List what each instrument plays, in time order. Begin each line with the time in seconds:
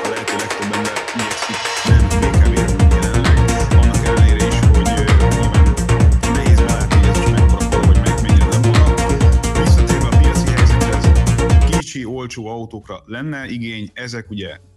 Already playing: riser
0.05 synth arpeggio sound A#2, synth stab F3 C#4 A#4, kick, snare, closed hi-hat, mid tom, shaker
0.16 snare, closed hi-hat, shaker
0.28 synth arpeggio sound A#2, synth stab F3 C#4 A#4, snare, open hi-hat
0.39 snare, closed hi-hat, shaker
0.50 synth arpeggio sound A#2, synth stab F3 C#4 A#4, kick, snare, closed hi-hat, shaker
0.62 snare, closed hi-hat, shaker
0.73 synth arpeggio sound A#2, synth stab F3 C#4 A#4, snare, open hi-hat, mid tom
0.85 snare, closed hi-hat, shaker
0.96 synth arpeggio sound A#2, synth stab F3 C#4 A#4, kick, snare, closed hi-hat, reverse cymbal, shaker
1.08 snare, closed hi-hat, shaker
1.19 synth arpeggio sound A#2, synth stab F3 C#4 A#4, snare, open hi-hat
1.31 snare, closed hi-hat, shaker
1.42 synth arpeggio sound A#2, synth stab F3 C#4 A#4, kick, snare, closed hi-hat, mid tom, shaker
1.54 snare, closed hi-hat, shaker
1.65 synth arpeggio sound A#2, synth stab F3 C#4 A#4, snare, open hi-hat
1.77 snare, closed hi-hat, shaker
1.88 synth arpeggio sound A#2, synth stab F3 C#4 A#4, kick, closed hi-hat, mid tom, sub drop, shaker
2.00 analog synth bass A#1, closed hi-hat, shaker
2.11 analog synth bass A#1, synth arpeggio sound A#3, open hi-hat, shaker
2.22 analog synth bass A#1, synth arpeggio sound C#3, synth stab F3 C#4 A#4, closed hi-hat, shaker
2.34 synth arpeggio sound F3, kick, closed hi-hat, shaker
2.45 analog synth bass A#1, synth arpeggio sound A#2, closed hi-hat
2.56 analog synth bass A#1, synth arpeggio sound A#2, synth stab F3 C#4 A#4, open hi-hat, mid tom, shaker
2.68 analog synth bass A#1, closed hi-hat, shaker
2.79 synth arpeggio sound A#3, kick, closed hi-hat, shaker
2.91 analog synth bass A#1, synth arpeggio sound C#3, synth stab F3 C#4 A#4, closed hi-hat, shaker
3.02 analog synth bass A#1, synth arpeggio sound F3, open hi-hat, shaker
3.14 analog synth bass A#1, synth arpeggio sound A#2, closed hi-hat, shaker
3.25 synth arpeggio sound A#2, kick, clap, closed hi-hat, mid tom, shaker
3.37 analog synth bass A#2, synth stab F3 C#4 A#4, closed hi-hat, shaker
3.48 analog synth bass A#1, synth stab F3 C#4 A#4, synth arpeggio sound A#3, open hi-hat, shaker
3.60 analog synth bass A#1, synth arpeggio sound C#3, closed hi-hat, shaker
3.71 synth stab F3 C#4 A#4, synth arpeggio sound F3, kick, closed hi-hat, shaker
3.83 analog synth bass A#1, synth arpeggio sound A#2, closed hi-hat, shaker
3.94 analog synth bass A#1, synth arpeggio sound A#2, open hi-hat, mid tom, shaker
4.06 analog synth bass A#1, synth stab F3 C#4 A#4, closed hi-hat, shaker
4.17 synth arpeggio sound A#3, kick, closed hi-hat, shaker
4.28 analog synth bass A#1, synth arpeggio sound C#3, closed hi-hat
4.40 analog synth bass A#1, synth stab F3 C#4 A#4, synth arpeggio sound F3, open hi-hat, shaker
4.51 analog synth bass A#1, synth arpeggio sound A#2, closed hi-hat, shaker
4.63 synth arpeggio sound A#2, kick, closed hi-hat, mid tom, shaker
4.74 analog synth bass A#1, synth stab F3 C#4 A#4, closed hi-hat, shaker
4.86 analog synth bass A#1, synth arpeggio sound A#3, open hi-hat, shaker
4.97 analog synth bass A#1, synth arpeggio sound C#3, closed hi-hat, shaker
5.09 synth arpeggio sound F3, kick, clap, closed hi-hat, shaker
5.20 synth arpeggio sound A#2, analog synth bass A#2, synth stab F3 C#4 A#4, closed hi-hat, shaker
5.31 analog synth bass A#1, synth arpeggio sound A#2, synth stab F3 C#4 A#4, open hi-hat, mid tom, shaker
5.43 analog synth bass A#1, closed hi-hat, shaker
5.54 synth stab F3 C#4 A#4, synth arpeggio sound A#3, kick, closed hi-hat, shaker
5.66 analog synth bass A#1, synth arpeggio sound C#3, closed hi-hat, shaker
5.77 analog synth bass A#1, synth arpeggio sound F3, open hi-hat, shaker
5.89 analog synth bass A#1, synth arpeggio sound A#2, synth stab F3 C#4 A#4, closed hi-hat, shaker
6.00 synth arpeggio sound A#2, kick, closed hi-hat, mid tom, shaker
6.12 analog synth bass A#1, closed hi-hat
6.23 analog synth bass A#1, synth stab F3 C#4 A#4, synth arpeggio sound A#3, open hi-hat, shaker
6.35 analog synth bass A#1, synth arpeggio sound C#3, closed hi-hat, shaker
6.46 synth arpeggio sound F3, kick, closed hi-hat, shaker
6.57 analog synth bass A#1, synth arpeggio sound A#2, synth stab F3 C#4 A#4, closed hi-hat, shaker
6.69 analog synth bass A#1, synth arpeggio sound A#2, open hi-hat, mid tom, shaker
6.80 analog synth bass A#1, closed hi-hat, shaker
6.92 synth arpeggio sound A#3, kick, clap, closed hi-hat, shaker
7.03 analog synth bass A#2, synth arpeggio sound C#3, synth stab F3 C#4 A#4, closed hi-hat, shaker
7.15 analog synth bass A#1, synth arpeggio sound F3, synth stab F3 C#4 A#4, open hi-hat, shaker
7.26 analog synth bass A#1, synth arpeggio sound A#2, closed hi-hat, shaker
7.37 synth arpeggio sound A#2, synth stab F3 C#4 A#4, kick, closed hi-hat, mid tom, shaker
7.49 analog synth bass A#1, closed hi-hat, shaker
7.60 analog synth bass A#1, synth arpeggio sound A#3, open hi-hat, shaker
7.72 analog synth bass A#1, synth arpeggio sound C#3, synth stab F3 C#4 A#4, closed hi-hat, shaker
7.83 synth arpeggio sound F3, kick, closed hi-hat, shaker
7.95 analog synth bass A#1, synth arpeggio sound A#2, closed hi-hat
8.06 analog synth bass A#1, synth arpeggio sound A#2, synth stab F3 C#4 A#4, open hi-hat, mid tom, shaker
8.18 analog synth bass A#1, closed hi-hat, shaker
8.29 synth arpeggio sound A#3, kick, closed hi-hat, shaker
8.41 analog synth bass A#1, synth arpeggio sound C#3, synth stab F3 C#4 A#4, closed hi-hat, shaker
8.52 analog synth bass A#2, synth arpeggio sound F3, open hi-hat, shaker
8.64 synth arpeggio sound A#2, analog synth bass A#2, closed hi-hat, shaker
8.75 synth arpeggio sound A#2, kick, clap, closed hi-hat, mid tom, shaker
8.86 analog synth bass A#1, synth stab F3 C#4 A#4, closed hi-hat, shaker
8.98 analog synth bass A#1, synth stab F3 C#4 A#4, synth arpeggio sound A#3, open hi-hat, shaker
9.09 analog synth bass A#1, synth arpeggio sound C#3, closed hi-hat, shaker
9.21 synth arpeggio sound A#2, synth stab F3 C#4 A#4, kick, closed hi-hat, mid tom, shaker
9.32 analog synth bass A#1, closed hi-hat, shaker
9.44 analog synth bass A#1, synth arpeggio sound A#3, open hi-hat, shaker
9.55 analog synth bass A#1, synth arpeggio sound C#3, synth stab F3 C#4 A#4, closed hi-hat, shaker
9.66 synth arpeggio sound F3, kick, closed hi-hat, shaker
9.78 analog synth bass A#1, synth arpeggio sound A#2, closed hi-hat
9.89 analog synth bass A#1, synth arpeggio sound A#2, synth stab F3 C#4 A#4, open hi-hat, mid tom, shaker
10.01 analog synth bass A#1, closed hi-hat, shaker
10.12 synth arpeggio sound A#3, kick, closed hi-hat, shaker
10.24 analog synth bass A#1, synth arpeggio sound C#3, synth stab F3 C#4 A#4, closed hi-hat, shaker
10.35 analog synth bass A#1, synth arpeggio sound F3, open hi-hat, shaker
10.47 analog synth bass A#1, synth arpeggio sound A#2, closed hi-hat, shaker
10.58 synth arpeggio sound A#2, kick, clap, closed hi-hat, mid tom, shaker
10.70 analog synth bass A#2, synth stab F3 C#4 A#4, closed hi-hat, shaker
10.81 analog synth bass A#1, synth stab F3 C#4 A#4, synth arpeggio sound A#3, open hi-hat, shaker
10.93 analog synth bass A#1, synth arpeggio sound C#3, closed hi-hat, shaker
11.04 synth stab F3 C#4 A#4, synth arpeggio sound F3, kick, closed hi-hat, shaker
11.15 analog synth bass A#1, synth arpeggio sound A#2, closed hi-hat, shaker
11.27 analog synth bass A#1, synth arpeggio sound A#2, open hi-hat, mid tom, shaker
11.38 analog synth bass A#1, synth stab F3 C#4 A#4, closed hi-hat, shaker
11.50 synth arpeggio sound A#3, kick, closed hi-hat, shaker
11.61 analog synth bass A#1, synth arpeggio sound C#3, closed hi-hat
11.73 analog synth bass A#1, synth arpeggio sound F3, synth stab F3 C#4 A#4, open hi-hat, shaker